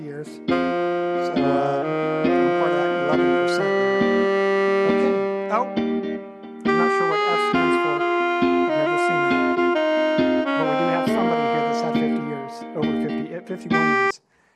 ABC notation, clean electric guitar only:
X:1
M:4/4
L:1/16
Q:"Swing 16ths" 1/4=68
K:Fm
V:1 name="Clean electric guitar"
z2 [CFA] z3 [CFA] z3 [CFA] z3 [CFA] z | z2 [B,EG] z3 [B,EG] z3 [B,EG] [B,EG] z2 [B,EG] z | z2 [CFA] z3 [CFA] z3 [CFA] [CFA] z2 [CFA] z | z2 [B,EG] z3 [B,EG] z3 [B,EG] [B,EG] z2 [B,EG] z |]